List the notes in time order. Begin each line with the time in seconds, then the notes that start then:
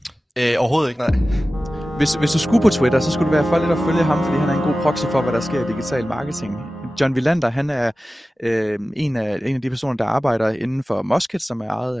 1.08 F2 G#3 D#4 F5, impact
1.45 G#4
1.53 D#3
1.80 F4
2.33 C3
2.43 F3
2.71 C5
2.86 F3
3.78 F#3
4.69 F3
7.48 A#4